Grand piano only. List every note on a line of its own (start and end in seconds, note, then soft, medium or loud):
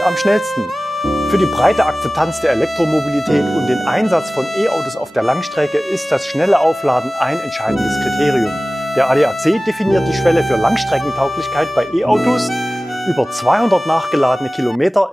0.00 1.03 A2 soft
0.00 1.03 E3 soft
0.00 1.02 G3 soft
0.00 1.03 C4 soft
0.00 1.03 C5 soft
1.04 3.27 D2 soft
1.04 3.26 D3 soft
1.04 3.27 F#3 soft
1.04 3.27 E4 soft
1.04 3.27 C5 medium
3.27 7.69 G2 soft
3.27 7.70 D3 soft
3.27 7.70 A3 soft
3.27 7.70 F#4 soft
3.27 7.70 B4 medium
7.67 9.87 C#2 soft
7.67 9.88 C#3 soft
7.67 9.88 G3 soft
7.67 9.89 E4 soft
7.72 9.90 B4 soft
9.87 12.07 C2 soft
9.87 12.08 C3 soft
9.87 12.04 F#3 soft
9.87 12.09 E4 soft
9.92 12.10 A#4 soft
12.04 14.75 B2 soft
12.04 14.75 F#3 soft
12.04 14.75 B3 soft
12.11 14.75 D4 soft
12.11 14.75 E4 soft
12.11 14.75 A4 medium